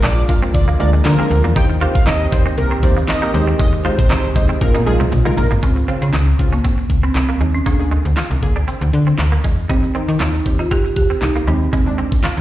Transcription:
Already playing: D3 F3 G#3 A#3 F4 A#4
0.03 A#1 D4 D5, snare, clap, closed hi-hat, shaker
0.17 shaker
0.29 C2 G#3 D4 F4 A#4 F5, muted clean electric guitar stroke, kick, closed hi-hat, shaker
0.42 C4, shaker
0.54 D2 D5, kick, closed hi-hat, shaker
0.68 A#3, shaker
0.80 D2 G#3 D4 F4 A#4 D5, muted clean electric guitar stroke, closed hi-hat, shaker
0.93 G#3, shaker
1.05 D3 A#4, snare, clap, closed hi-hat, shaker
1.19 G#3 C4 D4 F4 A#4, shaker
1.31 D2, muted clean electric guitar stroke, open hi-hat, shaker
1.44 E2 A#3, shaker
1.56 D#2 D#3 A#3 C4 D#4 G4 C5 G5, kick, closed hi-hat, shaker
1.70 muted clean electric guitar stroke, shaker
1.81 A#3 D#4 F4 G4 C5, closed hi-hat
1.95 C2 F5, kick, shaker
2.06 D#2 D#4 D#5, snare, clap, closed hi-hat, shaker
2.21 shaker
2.32 D#2 A#3 D#4 G4 C5 D5, muted clean electric guitar stroke, kick, closed hi-hat, shaker
2.46 C4, shaker
2.58 C2 A#4, closed hi-hat, shaker
2.71 C4, shaker
2.83 D#2 A#3 D#4 G4 C5 D5, muted clean electric guitar stroke, kick, closed hi-hat, shaker
2.97 A#3, shaker
3.08 D#5, snare, clap, closed hi-hat, shaker
3.22 A#3 D#4 G4 A#4, shaker
3.34 D#2 G#3 D#4 G4 C5, muted clean electric guitar stroke, open hi-hat, shaker
3.47 C4, shaker
3.59 D#2 G#3 D#5, kick, closed hi-hat, shaker
3.73 muted clean electric guitar stroke, shaker
3.85 G#3 D#4 F4 G4 C5, closed hi-hat, shaker
3.98 A#1 C5, kick, shaker
4.10 C2 D#4 C5, snare, clap, closed hi-hat, shaker
4.24 shaker
4.36 D#2 G#3 D#4 G4 C5 D#5, muted clean electric guitar stroke, kick, closed hi-hat, shaker
4.49 C4, shaker
4.61 A#1 F3 G#3 A#3 D#4 F4 A#4, kick, closed hi-hat, high tom, shaker
4.75 A#2 D#4, high tom, shaker
4.86 A#1 G#3 D#4 F4 G#4, muted clean electric guitar stroke, closed hi-hat, mid tom
5.00 C2 C4, mid tom, shaker
5.12 A#1, closed hi-hat, mid tom, shaker
5.25 G#3 A#3 D#4 F4 A#4, closed hi-hat, mid tom, shaker
5.37 A#1 A#4, muted clean electric guitar stroke, floor tom, open hi-hat, shaker
5.51 G#1 A#3, closed hi-hat, floor tom, shaker
5.63 C#2 C#3 C4 C#4 F4, kick, closed hi-hat, shaker
5.76 muted clean electric guitar stroke, shaker
5.88 C#3 C4 F4, closed hi-hat
6.02 C#3 C#4, shaker
6.13 C#2 D#4, snare, clap, closed hi-hat, shaker
6.27 muted clean electric guitar stroke, shaker
6.39 C#2 C#3 C4 F4, kick, closed hi-hat
6.53 A#3 C#4, shaker
6.64 C2 C4, kick, closed hi-hat, shaker
6.78 muted clean electric guitar stroke, shaker
6.90 C#2, kick, closed hi-hat
7.03 C4, shaker
7.15 C2 C4, muted clean electric guitar stroke, snare, clap, closed hi-hat, shaker
7.29 A#3, closed hi-hat, shaker
7.41 D#2 G#3, closed hi-hat
7.54 C#4, shaker
7.66 D2 D3 A#3 D4 G#4, kick, closed hi-hat, shaker
7.79 D3 A#3 G#4, muted clean electric guitar stroke, shaker
7.91 G#3, closed hi-hat
8.05 D2, shaker
8.17 F4, snare, clap, closed hi-hat, shaker
8.31 C2, muted clean electric guitar stroke, shaker
8.43 D3 A#3 G#4, kick, closed hi-hat
8.56 D2 D4, shaker
8.68 C4, closed hi-hat, shaker
8.81 D2, muted clean electric guitar stroke, shaker
8.93 D3, closed hi-hat
9.07 C4, shaker
9.18 D2, muted clean electric guitar stroke, snare, clap, closed hi-hat, shaker
9.32 A#3, closed hi-hat, shaker
9.44 E2 G#3, kick, closed hi-hat
9.58 shaker
9.69 D#2 D#3 C4 D#4 G4, kick, closed hi-hat, shaker
9.83 muted clean electric guitar stroke, shaker
9.95 D#3 C4 D#4, closed hi-hat
10.09 D#3 D#4, shaker
10.20 D#2 F4, snare, clap, closed hi-hat, shaker
10.34 muted clean electric guitar stroke, shaker
10.46 D#2 D#3 C4 G4, kick, closed hi-hat
10.59 D#4 F4, shaker
10.71 C2 C4 G4, kick, closed hi-hat, shaker
10.85 muted clean electric guitar stroke, shaker
10.96 D#2 G4, kick, closed hi-hat
11.10 C4, shaker
11.22 C2 D#4, muted clean electric guitar stroke, snare, clap, closed hi-hat, shaker
11.35 A#3, closed hi-hat, shaker
11.47 D#2 C3 G#3 C4 G4, closed hi-hat
11.61 shaker
11.73 D#2 G#3 C4, kick, closed hi-hat, shaker
11.86 C3 G#3 D4, muted clean electric guitar stroke, shaker
11.98 C4, closed hi-hat
12.12 C2, kick, shaker
12.23 F4, snare, clap, closed hi-hat, shaker
12.37 D#2, muted clean electric guitar stroke

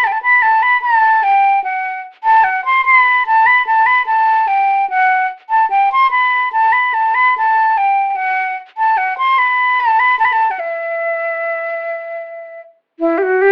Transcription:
0.04 G5 A5
0.12 A5
0.22 B5
0.42 A5
0.63 B5
0.82 A5
1.23 G5
1.64 F#5
2.24 A5
2.44 F#5
2.65 C6
2.86 B5
3.27 A5
3.46 B5
3.67 A5
3.86 B5
4.06 A5
4.48 G5
4.90 F#5
5.50 A5
5.70 G5
5.92 C6
6.11 B5
6.53 A5
6.73 B5
6.94 A5
7.15 B5
7.38 A5
7.78 G5
8.10 G5
8.16 F#5
8.78 A5
8.97 F#5
9.18 C6
9.38 B5
9.80 A5
10.00 B5
10.19 A5
10.25 B5
10.33 A5
10.51 F#5
10.59 E5
13.00 E4
13.18 G4
13.22 F#4
13.42 G4

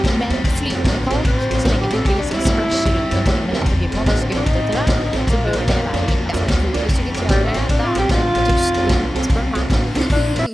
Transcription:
0.04 E2 C3 A3, kick, snare, ride
0.29 E2 C3 G3 C4 E4 G4 C5, snare, ride
0.44 F1 F2 C3, kick, snare, ride
0.69 F1 A4 C5, snare, ride
0.77 C4 F4 A4 C5
0.85 A1 F2 D3, kick, snare, ride
1.10 A1 F2 C3 C4 F4 A4 C5, snare, ride
1.25 A1 F2 C3 C5, kick, snare, ride
1.50 A1 C4 F4 A4 C5, snare, ride
1.65 A1 F2 D3, kick, snare, ride
1.81 G4
1.91 A1 F2 C3 C4 F4 A4 C5, snare, ride
1.95 A4
2.05 C2 C3 G3 G4, kick, snare, ride
2.19 D4
2.30 C2 G4 C5, snare, ride
2.34 E4
2.38 C4 E4 G4 C5
2.45 G2 C3 A3, kick, snare, ride
2.71 G2 C3 G3 C4 E4 G4 C5, snare, ride
2.85 G2 C3 G3, kick, snare, ride
3.10 G2 C4 E4 G4 C5, snare, ride
3.26 E2 C3 A3, kick, snare, ride
3.51 E2 C3 G3 C4 E4 G4 A#4, snare
3.61 F2, floor tom
3.65 F1 C3, kick, snare, ride
3.90 F1 A4 C5, snare, ride
3.98 C4 F4 A4 C5
4.06 A1 F2 D3 G#3, kick, snare, ride
4.21 C4
4.31 A1 F2 C3 C4 F4 A4 D5, snare, ride
4.36 D#4
4.46 A1 F2 C3, kick, snare, ride
4.71 A1 C4 F4 A4 C5, snare, ride
4.87 A1 F2 D3, kick, snare, ride
5.12 A1 F2 C3 C4 F4 A4 C5, snare, ride
5.18 C4
5.27 A#1 A#2 F3 A#3, kick, snare, ride
5.44 G#3
5.52 A#1 A#3 A#4 D5, snare, ride
5.59 D4 F4 A#4 D5
5.67 F2 A#2 G3, kick, snare, ride
5.92 F2 A#2 F3 D4 F4 A#4 D5, snare, ride
6.08 F2 A#2 F3, kick, snare, ride
6.33 F2 D4 F4 A#4 E5, snare, ride
6.48 D2 A#2 G3, kick, snare, ride
6.73 D2 A#2 F3 D4 F4 A#4 D5, snare, ride
6.89 F1 F2 C3, kick, snare, ride
7.14 F1 A4 C5, snare, ride
7.21 C4 F4 A4 C5
7.29 A1 F2 D3 G3, kick, snare, ride
7.44 A3
7.54 A1 F2 C3 C4 F4 A4 C5, snare, ride
7.69 A1 F2 C3 D4, kick, snare, ride
7.85 F4
7.94 A1 C4 F4 G4 A4 C5, snare, ride
8.09 A1 F2 D3 F4, kick, snare, ride
8.35 A1 F2 C3 C4 F4 A4 C5, snare, ride
8.49 F1 F2 C3, kick, snare, ride
8.74 F1 A4 C5, snare, ride
8.82 C4 F4 A4 C5
8.89 C2 F2 D3, kick, snare, ride
9.15 C2 F2 C3 C4 F4 A4 C5 A5, snare, ride
9.30 C2 F2 C3 F5, kick, snare, ride
9.55 C2 C4 F4 A4 C5, snare, ride
9.70 A1 F2 D3 F5, kick, snare, ride
9.95 C2 F2 C3 C4 F4 A4 C5, snare, ride
10.10 A#1 A#2 F3 D4, kick, snare, ride
10.35 A#1 F4 A#4 D5, snare, ride
10.43 D4 F4 A#4

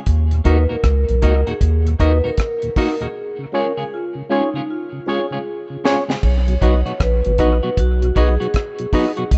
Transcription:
0.06 D#2, kick, closed hi-hat
0.31 D#2 A#2, closed hi-hat
0.44 D#2 A#3 D#4 F#4 A#4 B4 D#5, kick, closed hi-hat
0.69 D#2 A#2 A#3 D#4 F#4 A#4
0.84 C#2, kick, cross-stick, closed hi-hat
1.08 B1 D#2 A#2, closed hi-hat
1.22 C#2 A#3 D#4 F#4 A#4 D#5, kick, closed hi-hat
1.47 D#2 A#2 A#3 D#4 F#4 G#4 A#4, closed hi-hat
1.61 D#2, kick, closed hi-hat
1.85 D#2 A#2, closed hi-hat
1.99 D#2 A#3 D#4 F#4 A#4 B4 D#5, kick, closed hi-hat
2.24 D#2 A#2 A#3 D#4 F#4 A#4
2.38 kick, cross-stick, closed hi-hat
2.62 D#2 A#2, closed hi-hat
2.76 A#3 D#4 F#4 A#4 D#5, kick, open hi-hat
3.00 D#2 A#2 A#3 D#4 F#4 G#4 A#4 D#5, closed hi-hat
3.39 C#3
3.52 G#3 C#4 F4 G#4 A#4 C#5
3.77 C#3 G#3 C#4 F4 G#4
3.94 F4
4.15 C#3
4.29 G#3 C#4 D#4 F4 G#4 C#5
4.54 C#3 G#3 C#4 F4 G#4
4.70 F4
4.92 C#3
5.06 G#3 C#4 F4 G#4 C#5
5.31 C#3 G#3 C#4 F4 G#4 C#5
5.70 C#3
5.84 G#3 C#4 F4 G#4 C#5, snare
6.08 C#3 G#3 C#4 F4 G#4, snare
6.23 B1 C#5, kick, crash
6.48 B2 F#3, closed hi-hat
6.61 B1 F#3 B3 D#4 F#4 B4 D#5, kick, closed hi-hat
6.86 B2 F#3 B3 D#4 F#4, closed hi-hat
7.00 A#1 B4, kick, cross-stick, closed hi-hat
7.25 G#1 B2 F#3, closed hi-hat
7.38 A#1 F#3 B3 D#4 F#4 B4 D#5, kick, cross-stick, closed hi-hat
7.63 B2 F#3 B3 D#4 F#4
7.77 B1 F#4, kick, closed hi-hat
8.02 B2 F#3, closed hi-hat
8.15 B1 F#3 B3 D#4 F#4 G#4 B4 D#5, kick, closed hi-hat
8.40 B2 F#3 B3 D#4 F#4, closed hi-hat
8.54 kick, cross-stick, closed hi-hat
8.79 B2 F#3, closed hi-hat
8.93 F#3 B3 D#4 F#4 B4 D#5, kick, open hi-hat
9.17 B2 F#3 B3 D#4 F#4, closed hi-hat
9.31 C#2 D#5, kick, closed hi-hat

